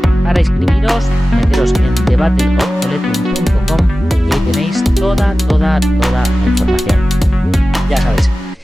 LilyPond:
<<
  \new Staff \with { instrumentName = "Synth keys" } { \clef bass \time 4/4 \key b \minor \tempo 4 = 140 fis8 fis8 fis8 cis'8 fis8 fis8 ais8 fis'8 | fis8 fis8 fis8 d'8 fis8 fis8 b8 fis'8 | g8 g8 g8 e'8 g8 g8 b8 g'8 | fis8 fis8 fis8 d'8 fis8 fis8 b8 fis'8 |
fis8 fis8 fis8 cis'8 fis8 fis4. | }
  \new Staff \with { instrumentName = "808-style bass" } { \clef bass \time 4/4 \key b \minor fis,,8. fis,,8 fis,16 fis,,4.~ fis,,16 fis,,8. | b,,8 cis,16 b,,4~ b,,16 fis8 r4. | e,,8 fis,,16 g,,8 e,16 e,8 d,,16 e,16 r8. e,,8. | b,,8. b,,2. r16 |
fis,,8. fis,,8 fis,16 fis,,4. r4 | }
  \new DrumStaff \with { instrumentName = "Drums" } \drummode { \time 4/4 bd8. bd16 r8 bd8 <hc sn>4 r16 bd16 sn8 | <hh bd>8 hh16 bd16 r8 hh8 <hc hh sn>8 hh8 r16 hh8 hh16 | <hh bd>8 hh16 bd16 r8 <hh bd>8 <hc hh sn>8 hh8 r16 <hh bd>16 hh8 | <hh bd>8 hh16 bd16 r8 hh8 <hc hh sn>8 hh8 r16 hh8 hh16 |
<hh bd>8 hh16 <hh bd>16 r8 <hh bd>8 <hc hh sn>8 hh8 <bd sn>4 | }
>>